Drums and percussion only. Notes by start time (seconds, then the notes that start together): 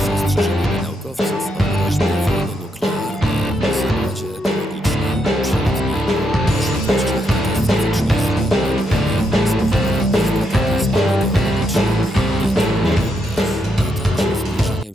0.37 snare, open hi-hat
0.64 kick
0.78 open hi-hat
1.19 snare, open hi-hat
1.60 kick, open hi-hat
2.00 snare, open hi-hat
2.27 kick
2.41 open hi-hat
2.82 snare, open hi-hat
3.22 kick, open hi-hat
3.63 snare, open hi-hat
3.90 kick
4.04 open hi-hat
4.44 snare, open hi-hat
4.85 kick, open hi-hat
5.26 snare, open hi-hat
5.53 kick
5.66 kick, open hi-hat
6.07 snare, open hi-hat
6.34 kick
6.47 kick, crash
6.75 open hi-hat
6.89 snare, open hi-hat
7.16 open hi-hat
7.23 snare
7.29 kick, open hi-hat
7.43 snare
7.55 open hi-hat
7.69 snare, open hi-hat
7.96 open hi-hat
8.09 kick, open hi-hat
8.37 open hi-hat
8.51 snare, open hi-hat
8.78 open hi-hat
8.85 snare
8.91 kick, open hi-hat
9.06 snare
9.19 open hi-hat
9.33 snare, open hi-hat
9.59 open hi-hat
9.73 kick, open hi-hat
10.00 open hi-hat
10.13 snare, open hi-hat
10.41 open hi-hat
10.48 snare
10.55 kick, open hi-hat
10.82 open hi-hat
10.95 snare, open hi-hat
11.23 open hi-hat
11.36 kick, open hi-hat
11.62 open hi-hat
11.76 snare, open hi-hat
12.03 open hi-hat
12.16 kick, open hi-hat
12.30 snare
12.43 open hi-hat
12.57 snare, open hi-hat
12.84 snare
12.90 snare
12.96 kick, crash
13.24 ride
13.37 snare, ride
13.64 ride
13.78 kick, ride
14.05 kick, ride
14.18 snare, ride
14.45 ride
14.59 kick, ride